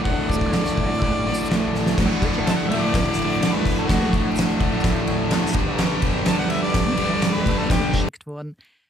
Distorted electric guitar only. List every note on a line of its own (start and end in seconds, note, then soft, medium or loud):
0.04 0.50 D2 medium
0.04 0.31 A2 loud
0.04 0.27 D3 loud
0.28 0.52 A2 medium
0.28 0.54 D3 medium
0.51 1.00 D2 medium
0.51 0.80 A2 loud
0.55 0.76 D3 loud
0.78 1.27 A2 medium
0.78 1.24 D3 medium
1.25 1.49 A2 medium
1.25 1.51 D3 medium
1.49 1.95 D2 medium
1.49 1.96 A2 medium
1.49 1.97 D3 medium
1.98 2.72 D2 loud
1.98 2.68 A2 loud
2.02 2.69 D3 loud
2.69 3.40 D2 medium
2.69 3.40 A2 medium
2.69 3.39 D3 medium
3.41 3.87 D2 medium
3.41 3.88 A2 medium
3.41 3.89 D3 medium
3.89 4.58 D2 medium
3.89 4.59 A2 loud
3.89 4.58 D3 loud
4.59 5.30 A2 medium
4.59 5.29 D3 loud
4.64 5.28 D2 medium
5.29 5.52 D2 medium
5.29 5.53 A2 medium
5.34 5.54 D3 medium
5.54 6.24 G2 medium
5.54 6.25 D3 loud
5.58 6.28 G3 medium
6.24 6.95 G2 medium
6.24 6.96 D3 medium
6.29 6.96 G3 medium
6.97 7.44 G2 medium
6.97 7.44 D3 medium
6.97 7.43 G3 medium
7.45 8.09 G2 medium
7.45 8.09 D3 medium
7.45 8.09 G3 loud